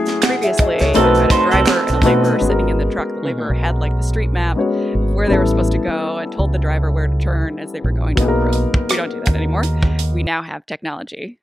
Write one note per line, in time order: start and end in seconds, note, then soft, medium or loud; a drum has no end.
0.00 0.65 F#3 medium
0.00 0.65 A3 medium
0.00 0.66 C#4 medium
0.00 0.66 E4 medium
0.00 0.67 G#4 medium
0.06 snare soft
0.06 shaker soft
0.22 0.42 F#5 medium
0.22 finger snap medium
0.22 snare loud
0.22 closed hi-hat medium
0.22 shaker medium
0.24 finger snap medium
0.42 0.58 E5 medium
0.42 closed hi-hat soft
0.42 shaker soft
0.58 0.79 D#5 medium
0.58 muted fingered electric bass stroke soft
0.58 kick medium
0.58 closed hi-hat medium
0.79 0.93 C#2 medium
0.79 1.14 C#5 medium
0.79 snare soft
0.79 shaker soft
0.94 1.26 B1 loud
0.94 1.83 A3 medium
0.94 1.84 C4 medium
0.94 1.30 C4 medium
0.94 1.84 D#4 medium
0.94 1.85 F#4 medium
0.94 1.30 A4 medium
0.94 1.03 A#4 medium
0.94 closed hi-hat medium
0.94 shaker medium
1.04 1.88 B4 medium
1.15 shaker soft
1.30 1.51 D#4 medium
1.30 1.51 C5 medium
1.30 muted fingered electric bass stroke soft
1.30 kick medium
1.30 snare soft
1.30 closed hi-hat medium
1.51 1.65 C2 medium
1.51 2.36 C4 medium
1.51 2.35 A4 medium
1.51 shaker soft
1.66 finger snap medium
1.66 snare loud
1.66 closed hi-hat medium
1.66 shaker medium
1.68 finger snap medium
1.88 2.02 B1 medium
1.88 shaker soft
2.02 2.33 B2 medium
2.02 2.33 A3 medium
2.02 2.33 C4 medium
2.02 2.33 D#4 medium
2.02 2.34 F#4 medium
2.02 kick medium
2.02 closed hi-hat soft
2.06 2.34 B4 medium
2.24 shaker soft
2.37 4.51 G#3 medium
2.37 4.52 B3 medium
2.37 4.53 C#4 medium
2.41 2.87 G#1 medium
2.41 4.53 F#4 medium
2.41 2.49 G#4 soft
2.50 4.57 A#4 medium
2.98 muted fingered electric bass stroke soft
3.50 4.53 B1 medium
4.56 5.28 G#3 soft
4.56 5.26 B3 soft
4.56 5.28 C#4 soft
4.56 5.29 F#4 soft
4.56 5.30 C#5 medium
4.95 5.24 G#1 medium
5.26 5.76 A1 medium
5.26 8.13 G3 medium
5.26 8.13 B3 medium
5.26 8.14 C#4 medium
5.31 8.15 E4 medium
5.31 8.16 A4 medium
5.88 muted fingered electric bass stroke soft
6.39 7.42 C#2 medium
7.84 8.13 A#1 medium
8.16 8.65 B1 medium
8.16 10.27 F#3 medium
8.16 10.27 A#3 medium
8.16 10.27 B3 medium
8.16 kick medium
8.16 closed hi-hat medium
8.20 10.27 D#4 medium
8.20 8.27 G#4 medium
8.28 10.27 A#4 medium
8.53 closed hi-hat soft
8.74 muted fingered electric bass stroke soft
8.74 kick medium
8.89 cross-stick loud
8.89 closed hi-hat medium
9.26 10.27 D#2 medium
9.26 kick medium
9.26 closed hi-hat medium
9.63 closed hi-hat medium
9.83 kick medium
9.99 closed hi-hat medium